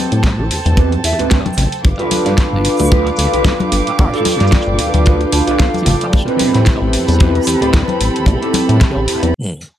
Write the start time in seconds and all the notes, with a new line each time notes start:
Already playing: C4 G4 A4 B4 G5 A5
0.12 A2, closed hi-hat
0.24 kick, snare, closed hi-hat
0.39 A1
0.50 E2, muted clean electric guitar stroke, open hi-hat
0.66 E2, closed hi-hat, high conga
0.77 C4 G4 B4, kick, closed hi-hat
0.92 closed hi-hat
1.04 E2 E5, muted clean electric guitar stroke, open hi-hat
1.19 D2 C4 G4 B4, closed hi-hat
1.31 D2 G5, kick, snare, closed hi-hat
1.45 closed hi-hat, high conga
1.57 A1, muted clean electric guitar stroke, open hi-hat, low conga
1.72 closed hi-hat
1.83 G1 D4 F4 A4 B4 F5 G5 D6, muted clean electric guitar stroke, kick, closed hi-hat
1.99 F4 G4 B4, closed hi-hat
2.11 open hi-hat, high conga
2.26 G2, snare, closed hi-hat
2.38 kick, snare, closed hi-hat
2.53 G1
2.64 D4 F4 A4 B4, muted clean electric guitar stroke, open hi-hat
2.80 D2, closed hi-hat, high conga
2.91 F4 G4 B4, kick, closed hi-hat
3.07 closed hi-hat
3.18 D2, muted clean electric guitar stroke, open hi-hat
3.33 B1 F4 G4 B4, closed hi-hat
3.44 B1, kick, snare, closed hi-hat
3.60 closed hi-hat, high conga
3.71 G1 D4 F4 A4 B4, open hi-hat
3.87 closed hi-hat
3.97 G1 D4 F4 A4 D5, muted clean electric guitar stroke, kick, closed hi-hat
4.13 F4 G4 A4, closed hi-hat
4.25 open hi-hat, high conga
4.40 G2, snare, closed hi-hat
4.52 kick, snare, closed hi-hat
4.67 G1
4.79 D2 D4 F4 A4 B4, muted clean electric guitar stroke, open hi-hat
4.94 D2, closed hi-hat, high conga
5.05 F4 G4 B4, kick, closed hi-hat
5.21 closed hi-hat
5.32 D2 D4 F4 A4 D5 A5, muted clean electric guitar stroke, open hi-hat
5.47 B1 F4 G4 B4, closed hi-hat
5.59 B1 F5, kick, snare, closed hi-hat
5.74 closed hi-hat, high conga
5.85 G1 D5, muted clean electric guitar stroke, open hi-hat, low conga
6.01 closed hi-hat
6.12 A1 C4 E4 G4 A4 B4 B5, muted clean electric guitar stroke, kick, closed hi-hat
6.27 C4 G4 B4, closed hi-hat
6.39 open hi-hat, high conga
6.54 A2, snare, closed hi-hat
6.66 kick, snare, closed hi-hat
6.81 A1
6.92 C4 E4 G4 B4, muted clean electric guitar stroke, open hi-hat
7.08 E2, closed hi-hat, high conga
7.20 C4 G4 B4, kick, closed hi-hat
7.35 closed hi-hat
7.46 E2, muted clean electric guitar stroke, open hi-hat
7.61 D2 C4 G4 D5, closed hi-hat
7.73 D2, kick, snare, closed hi-hat
7.88 closed hi-hat, high conga
8.00 A1 C4 E4 G4 B4, muted clean electric guitar stroke, open hi-hat
8.16 closed hi-hat
8.26 A1 C4 E4 G4, muted clean electric guitar stroke, kick, closed hi-hat
8.42 C4 G4 A4, closed hi-hat
8.53 open hi-hat, high conga
8.69 A2, closed hi-hat
8.81 kick, snare, closed hi-hat
8.96 A1
9.07 E2 C4 E4 G4 B4, muted clean electric guitar stroke, open hi-hat
9.23 E2, closed hi-hat, high conga